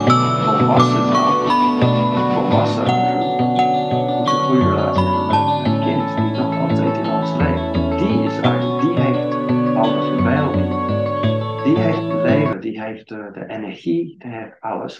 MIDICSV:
0, 0, Header, 1, 6, 480
1, 0, Start_track
1, 0, Key_signature, 2, "minor"
1, 0, Tempo, 697674
1, 52, Time_signature, 4, 2, 24, 8
1, 8621, End_track
2, 0, Start_track
2, 0, Title_t, "Synth bell"
2, 0, Program_c, 0, 98
2, 68, Note_on_c, 0, 88, 112
2, 548, Note_on_c, 0, 86, 105
2, 554, Note_off_c, 0, 88, 0
2, 787, Note_off_c, 0, 86, 0
2, 789, Note_on_c, 0, 85, 84
2, 1027, Note_off_c, 0, 85, 0
2, 1032, Note_on_c, 0, 83, 81
2, 1714, Note_off_c, 0, 83, 0
2, 1986, Note_on_c, 0, 78, 72
2, 2460, Note_off_c, 0, 78, 0
2, 2469, Note_on_c, 0, 78, 75
2, 2941, Note_on_c, 0, 85, 88
2, 2954, Note_off_c, 0, 78, 0
2, 3389, Note_off_c, 0, 85, 0
2, 3425, Note_on_c, 0, 83, 70
2, 3642, Note_off_c, 0, 83, 0
2, 3668, Note_on_c, 0, 81, 70
2, 4592, Note_off_c, 0, 81, 0
2, 8621, End_track
3, 0, Start_track
3, 0, Title_t, "Clean electric guitar"
3, 0, Program_c, 1, 27
3, 0, Note_on_c, 1, 61, 65
3, 0, Note_on_c, 1, 66, 62
3, 51, Note_on_c, 1, 57, 82
3, 99, Note_off_c, 1, 61, 0
3, 282, Note_off_c, 1, 57, 0
3, 290, Note_on_c, 1, 57, 57
3, 531, Note_on_c, 1, 62, 67
3, 768, Note_off_c, 1, 66, 0
3, 771, Note_on_c, 1, 66, 64
3, 1005, Note_off_c, 1, 57, 0
3, 1013, Note_on_c, 1, 57, 70
3, 1251, Note_off_c, 1, 62, 0
3, 1254, Note_on_c, 1, 62, 66
3, 1489, Note_off_c, 1, 66, 0
3, 1491, Note_on_c, 1, 66, 66
3, 1729, Note_off_c, 1, 62, 0
3, 1732, Note_on_c, 1, 62, 61
3, 1972, Note_on_c, 1, 54, 67
3, 1973, Note_off_c, 1, 62, 0
3, 1976, Note_on_c, 1, 62, 55
3, 2020, Note_off_c, 1, 57, 0
3, 2092, Note_on_c, 1, 61, 46
3, 2202, Note_off_c, 1, 62, 0
3, 2210, Note_on_c, 1, 62, 53
3, 2329, Note_off_c, 1, 61, 0
3, 2332, Note_on_c, 1, 61, 40
3, 2442, Note_off_c, 1, 54, 0
3, 2451, Note_on_c, 1, 54, 56
3, 2563, Note_off_c, 1, 62, 0
3, 2571, Note_on_c, 1, 62, 52
3, 2683, Note_off_c, 1, 54, 0
3, 2691, Note_on_c, 1, 54, 50
3, 2801, Note_off_c, 1, 62, 0
3, 2810, Note_on_c, 1, 62, 59
3, 2921, Note_off_c, 1, 54, 0
3, 2926, Note_off_c, 1, 62, 0
3, 2930, Note_on_c, 1, 54, 68
3, 2934, Note_on_c, 1, 62, 55
3, 3048, Note_off_c, 1, 61, 0
3, 3051, Note_on_c, 1, 61, 47
3, 3163, Note_off_c, 1, 62, 0
3, 3171, Note_on_c, 1, 62, 58
3, 3286, Note_off_c, 1, 61, 0
3, 3289, Note_on_c, 1, 61, 49
3, 3401, Note_off_c, 1, 54, 0
3, 3409, Note_on_c, 1, 54, 53
3, 3521, Note_off_c, 1, 62, 0
3, 3529, Note_on_c, 1, 62, 57
3, 3641, Note_off_c, 1, 54, 0
3, 3649, Note_on_c, 1, 54, 50
3, 3762, Note_off_c, 1, 62, 0
3, 3770, Note_on_c, 1, 62, 57
3, 3886, Note_off_c, 1, 61, 0
3, 3889, Note_on_c, 1, 61, 63
3, 3891, Note_off_c, 1, 66, 0
3, 3893, Note_on_c, 1, 69, 58
3, 3938, Note_off_c, 1, 54, 0
3, 3939, Note_off_c, 1, 62, 0
3, 4009, Note_on_c, 1, 64, 53
3, 4121, Note_off_c, 1, 69, 0
3, 4130, Note_on_c, 1, 69, 55
3, 4239, Note_off_c, 1, 64, 0
3, 4248, Note_on_c, 1, 64, 44
3, 4365, Note_off_c, 1, 61, 0
3, 4367, Note_on_c, 1, 61, 55
3, 4480, Note_off_c, 1, 69, 0
3, 4488, Note_on_c, 1, 69, 55
3, 4604, Note_off_c, 1, 61, 0
3, 4607, Note_on_c, 1, 61, 51
3, 4719, Note_off_c, 1, 69, 0
3, 4727, Note_on_c, 1, 69, 52
3, 4843, Note_off_c, 1, 69, 0
3, 4844, Note_off_c, 1, 61, 0
3, 4847, Note_on_c, 1, 61, 71
3, 4851, Note_on_c, 1, 69, 59
3, 4961, Note_off_c, 1, 64, 0
3, 4969, Note_on_c, 1, 64, 50
3, 5080, Note_off_c, 1, 69, 0
3, 5088, Note_on_c, 1, 69, 58
3, 5201, Note_off_c, 1, 64, 0
3, 5209, Note_on_c, 1, 64, 48
3, 5323, Note_off_c, 1, 61, 0
3, 5326, Note_on_c, 1, 61, 53
3, 5438, Note_off_c, 1, 69, 0
3, 5447, Note_on_c, 1, 69, 59
3, 5566, Note_off_c, 1, 61, 0
3, 5568, Note_on_c, 1, 61, 53
3, 5680, Note_off_c, 1, 69, 0
3, 5688, Note_on_c, 1, 69, 53
3, 5809, Note_on_c, 1, 59, 58
3, 5810, Note_off_c, 1, 69, 0
3, 5812, Note_on_c, 1, 73, 54
3, 5858, Note_off_c, 1, 64, 0
3, 5928, Note_on_c, 1, 66, 49
3, 6045, Note_off_c, 1, 73, 0
3, 6048, Note_on_c, 1, 73, 55
3, 6162, Note_off_c, 1, 66, 0
3, 6170, Note_on_c, 1, 66, 43
3, 6287, Note_off_c, 1, 61, 0
3, 6290, Note_on_c, 1, 62, 59
3, 6408, Note_off_c, 1, 73, 0
3, 6411, Note_on_c, 1, 73, 50
3, 6522, Note_off_c, 1, 62, 0
3, 6530, Note_on_c, 1, 62, 49
3, 6648, Note_off_c, 1, 73, 0
3, 6651, Note_on_c, 1, 73, 57
3, 6762, Note_off_c, 1, 59, 0
3, 6770, Note_on_c, 1, 59, 66
3, 6772, Note_off_c, 1, 73, 0
3, 6775, Note_on_c, 1, 73, 57
3, 6884, Note_off_c, 1, 66, 0
3, 6892, Note_on_c, 1, 66, 49
3, 7009, Note_off_c, 1, 73, 0
3, 7011, Note_on_c, 1, 73, 63
3, 7123, Note_off_c, 1, 66, 0
3, 7131, Note_on_c, 1, 66, 49
3, 7241, Note_off_c, 1, 62, 0
3, 7249, Note_on_c, 1, 62, 54
3, 7368, Note_off_c, 1, 73, 0
3, 7371, Note_on_c, 1, 73, 55
3, 7481, Note_off_c, 1, 62, 0
3, 7489, Note_on_c, 1, 62, 50
3, 7606, Note_off_c, 1, 73, 0
3, 7609, Note_on_c, 1, 73, 56
3, 7726, Note_off_c, 1, 59, 0
3, 7729, Note_on_c, 1, 57, 63
3, 7731, Note_off_c, 1, 73, 0
3, 7733, Note_on_c, 1, 73, 49
3, 7778, Note_off_c, 1, 62, 0
3, 7779, Note_off_c, 1, 66, 0
3, 7850, Note_on_c, 1, 69, 45
3, 7968, Note_off_c, 1, 73, 0
3, 7971, Note_on_c, 1, 73, 52
3, 8079, Note_off_c, 1, 69, 0
3, 8088, Note_on_c, 1, 69, 42
3, 8208, Note_on_c, 1, 64, 58
3, 8325, Note_off_c, 1, 73, 0
3, 8328, Note_on_c, 1, 73, 54
3, 8441, Note_off_c, 1, 64, 0
3, 8450, Note_on_c, 1, 64, 47
3, 8567, Note_off_c, 1, 73, 0
3, 8570, Note_on_c, 1, 73, 59
3, 8621, Note_off_c, 1, 57, 0
3, 8621, Note_off_c, 1, 64, 0
3, 8621, Note_off_c, 1, 69, 0
3, 8621, Note_off_c, 1, 73, 0
3, 8621, End_track
4, 0, Start_track
4, 0, Title_t, "Overdriven electric guitar"
4, 0, Program_c, 2, 29
4, 51, Note_on_c, 2, 47, 78
4, 55, Note_on_c, 2, 54, 73
4, 57, Note_on_c, 2, 57, 90
4, 61, Note_on_c, 2, 62, 80
4, 63, Note_on_c, 2, 66, 77
4, 66, Note_on_c, 2, 71, 92
4, 282, Note_off_c, 2, 71, 0
4, 291, Note_off_c, 2, 47, 0
4, 291, Note_off_c, 2, 66, 0
4, 291, Note_on_c, 2, 71, 59
4, 293, Note_off_c, 2, 54, 0
4, 294, Note_off_c, 2, 57, 0
4, 296, Note_off_c, 2, 62, 0
4, 300, Note_on_c, 2, 66, 54
4, 305, Note_on_c, 2, 62, 48
4, 312, Note_on_c, 2, 57, 45
4, 529, Note_off_c, 2, 57, 0
4, 531, Note_off_c, 2, 71, 0
4, 531, Note_on_c, 2, 47, 73
4, 532, Note_off_c, 2, 62, 0
4, 533, Note_on_c, 2, 54, 76
4, 536, Note_off_c, 2, 66, 0
4, 538, Note_on_c, 2, 57, 82
4, 540, Note_on_c, 2, 62, 76
4, 544, Note_on_c, 2, 66, 85
4, 544, Note_on_c, 2, 71, 96
4, 757, Note_off_c, 2, 71, 0
4, 765, Note_off_c, 2, 66, 0
4, 766, Note_on_c, 2, 71, 59
4, 771, Note_off_c, 2, 47, 0
4, 771, Note_off_c, 2, 62, 0
4, 772, Note_off_c, 2, 54, 0
4, 773, Note_on_c, 2, 66, 49
4, 775, Note_off_c, 2, 57, 0
4, 780, Note_on_c, 2, 62, 45
4, 786, Note_on_c, 2, 57, 44
4, 1000, Note_off_c, 2, 57, 0
4, 1007, Note_off_c, 2, 62, 0
4, 1008, Note_on_c, 2, 57, 55
4, 1009, Note_off_c, 2, 71, 0
4, 1012, Note_off_c, 2, 66, 0
4, 1015, Note_on_c, 2, 62, 59
4, 1023, Note_on_c, 2, 66, 61
4, 1030, Note_on_c, 2, 71, 67
4, 1238, Note_off_c, 2, 71, 0
4, 1247, Note_on_c, 2, 71, 50
4, 1248, Note_off_c, 2, 66, 0
4, 1250, Note_off_c, 2, 57, 0
4, 1254, Note_off_c, 2, 62, 0
4, 1256, Note_on_c, 2, 66, 49
4, 1263, Note_on_c, 2, 62, 49
4, 1270, Note_on_c, 2, 57, 42
4, 1486, Note_off_c, 2, 57, 0
4, 1486, Note_on_c, 2, 47, 78
4, 1487, Note_off_c, 2, 62, 0
4, 1489, Note_off_c, 2, 71, 0
4, 1489, Note_on_c, 2, 54, 83
4, 1491, Note_off_c, 2, 66, 0
4, 1494, Note_on_c, 2, 57, 78
4, 1495, Note_on_c, 2, 62, 76
4, 1499, Note_on_c, 2, 66, 88
4, 1502, Note_on_c, 2, 71, 80
4, 1719, Note_off_c, 2, 71, 0
4, 1726, Note_off_c, 2, 66, 0
4, 1727, Note_on_c, 2, 71, 59
4, 1729, Note_off_c, 2, 47, 0
4, 1730, Note_off_c, 2, 54, 0
4, 1733, Note_off_c, 2, 57, 0
4, 1733, Note_off_c, 2, 62, 0
4, 1735, Note_on_c, 2, 66, 60
4, 1742, Note_on_c, 2, 62, 54
4, 1747, Note_on_c, 2, 57, 51
4, 1969, Note_off_c, 2, 71, 0
4, 1973, Note_off_c, 2, 66, 0
4, 1977, Note_off_c, 2, 62, 0
4, 1980, Note_off_c, 2, 57, 0
4, 8621, End_track
5, 0, Start_track
5, 0, Title_t, "Analog synth pad"
5, 0, Program_c, 3, 89
5, 0, Note_on_c, 3, 50, 82
5, 50, Note_on_c, 3, 57, 71
5, 51, Note_on_c, 3, 59, 90
5, 1942, Note_off_c, 3, 50, 0
5, 1952, Note_off_c, 3, 57, 0
5, 1952, Note_off_c, 3, 59, 0
5, 1973, Note_on_c, 3, 59, 62
5, 1974, Note_on_c, 3, 50, 67
5, 1976, Note_on_c, 3, 73, 80
5, 3873, Note_off_c, 3, 59, 0
5, 3874, Note_off_c, 3, 50, 0
5, 3895, Note_on_c, 3, 57, 61
5, 3896, Note_on_c, 3, 52, 67
5, 5794, Note_off_c, 3, 52, 0
5, 5794, Note_off_c, 3, 57, 0
5, 5807, Note_on_c, 3, 50, 75
5, 5807, Note_on_c, 3, 59, 68
5, 7710, Note_off_c, 3, 50, 0
5, 7710, Note_off_c, 3, 59, 0
5, 7735, Note_on_c, 3, 52, 72
5, 7737, Note_on_c, 3, 57, 64
5, 8621, Note_off_c, 3, 52, 0
5, 8621, Note_off_c, 3, 57, 0
5, 8621, Note_off_c, 3, 73, 0
5, 8621, End_track
6, 0, Start_track
6, 0, Title_t, "Cello"
6, 0, Program_c, 4, 42
6, 51, Note_on_c, 4, 47, 104
6, 393, Note_off_c, 4, 47, 0
6, 412, Note_on_c, 4, 47, 82
6, 526, Note_off_c, 4, 47, 0
6, 531, Note_on_c, 4, 47, 93
6, 1224, Note_off_c, 4, 47, 0
6, 1252, Note_on_c, 4, 47, 105
6, 1708, Note_off_c, 4, 47, 0
6, 1733, Note_on_c, 4, 45, 78
6, 1960, Note_off_c, 4, 45, 0
6, 1974, Note_on_c, 4, 47, 81
6, 2315, Note_off_c, 4, 47, 0
6, 2332, Note_on_c, 4, 47, 69
6, 2674, Note_off_c, 4, 47, 0
6, 2693, Note_on_c, 4, 47, 70
6, 3148, Note_off_c, 4, 47, 0
6, 3172, Note_on_c, 4, 42, 80
6, 3400, Note_off_c, 4, 42, 0
6, 3413, Note_on_c, 4, 42, 78
6, 3640, Note_off_c, 4, 42, 0
6, 3652, Note_on_c, 4, 44, 68
6, 3880, Note_off_c, 4, 44, 0
6, 3891, Note_on_c, 4, 45, 86
6, 4233, Note_off_c, 4, 45, 0
6, 4250, Note_on_c, 4, 45, 77
6, 4593, Note_off_c, 4, 45, 0
6, 4613, Note_on_c, 4, 45, 78
6, 5068, Note_off_c, 4, 45, 0
6, 5091, Note_on_c, 4, 40, 78
6, 5319, Note_off_c, 4, 40, 0
6, 5331, Note_on_c, 4, 40, 75
6, 5559, Note_off_c, 4, 40, 0
6, 5571, Note_on_c, 4, 45, 62
6, 5799, Note_off_c, 4, 45, 0
6, 5812, Note_on_c, 4, 47, 94
6, 6154, Note_off_c, 4, 47, 0
6, 6172, Note_on_c, 4, 47, 80
6, 6514, Note_off_c, 4, 47, 0
6, 6530, Note_on_c, 4, 47, 74
6, 6987, Note_off_c, 4, 47, 0
6, 7011, Note_on_c, 4, 42, 73
6, 7239, Note_off_c, 4, 42, 0
6, 7252, Note_on_c, 4, 42, 72
6, 7480, Note_off_c, 4, 42, 0
6, 7492, Note_on_c, 4, 44, 67
6, 7720, Note_off_c, 4, 44, 0
6, 7731, Note_on_c, 4, 45, 85
6, 8073, Note_off_c, 4, 45, 0
6, 8092, Note_on_c, 4, 45, 67
6, 8434, Note_off_c, 4, 45, 0
6, 8453, Note_on_c, 4, 45, 76
6, 8621, Note_off_c, 4, 45, 0
6, 8621, End_track
0, 0, End_of_file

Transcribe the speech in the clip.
de volwassen zelf, de volwassen Andrew, moet een goede relatie hebben met het kind die nog altijd in ons leeft. Die is eigenlijk, die heeft al de verbeelding. Die heeft het leven, die heeft de, de energie, die heeft alles.